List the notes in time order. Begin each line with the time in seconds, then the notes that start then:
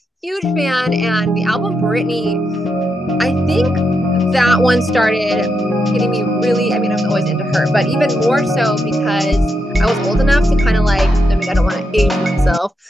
0.43 C3 F3 G#3 D#4 F4 G#4 D#5 F5 D#6, shaker
0.59 shaker
0.86 F3 D#4 G#4 F5, shaker
0.99 shaker
1.15 shaker
1.26 F3 D#4 G#4 G#5
1.43 shaker
1.53 F3 D#4 G#4 F5, shaker
1.70 shaker
1.81 F3 D#4 G#4 F5
1.98 shaker
2.10 shaker
2.24 F3 D#4 G#4 F5, shaker
2.53 shaker
2.64 F#2 C#3 F#3 A#3 D#4 F#4 C#5 F5, shaker
2.81 shaker
3.07 F#3 D#4 C#5 F5, shaker
3.21 shaker
3.36 shaker
3.48 F#3 D#4 C#5 F#5
3.64 shaker
3.75 F#3 D#4 C#5 F5, shaker
3.92 shaker
4.02 F#3 D#4 C#5 F5
4.20 shaker
4.32 shaker
4.46 F#3 D#4 C#5 F5, shaker
4.75 shaker
4.87 C3 G#3 D#4 F#4 C5 F#5, shaker
5.03 shaker
5.30 G#3 D#4 C5 F#5, shaker
5.43 shaker
5.58 shaker
5.70 G#3 D#4 C5 G#5
5.86 shaker
5.98 G#3 D#4 C5 F#5, shaker
6.14 shaker
6.26 G#3 D#4 C5 F#5
6.42 shaker
6.55 shaker
6.69 G#3 D#4 C5 F#5, shaker
6.98 shaker
7.08 C#3 D#3 A#3 D#4 F#4 C#5 F#5, shaker
7.26 shaker
7.52 D#3 D#4 C#5 F#5, shaker
7.66 shaker
7.81 shaker
7.92 D#3 D#4 C#5 G#5
8.09 shaker
8.20 D#3 D#4 C#5 F#5, shaker
8.37 shaker
8.47 D#3 D#4 C#5 F#5
8.65 shaker
8.77 shaker
8.90 D#3 D#4 C#5 F#5, shaker
9.20 shaker
9.31 F1 C3 F3 G#3 D#4 F4 G#4 F5, shaker
9.48 shaker
9.75 F1 F3 D#4 G#4 F5, claves, shaker
9.88 clap, shaker
10.04 shaker
10.14 D#1 F3 D#4 G#4 G#5
10.31 shaker
10.42 F3 D#4 G#4 F5, shaker
10.58 F1, claves, shaker
10.70 F3 D#4 G#4 F5
10.87 shaker
10.98 F1, clap, shaker
11.12 F3 D#4 G#4 F5, shaker
11.42 claves, shaker
11.53 F#1 C#3 F#3 A#3 D#4 F#4 C#5 F5, shaker
11.70 clap, shaker
11.96 F#1 F#3 D#4 C#5 F5, shaker
12.11 clap, shaker
12.26 claves, shaker
12.37 F#1 F#3 D#4 C#5 F#5
12.54 shaker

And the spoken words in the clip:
huge fan. And the album Britney, I think that one started getting me really, I mean, I was always into her, but even more so because I was old enough to kind of like, I mean, I don't want to age myself,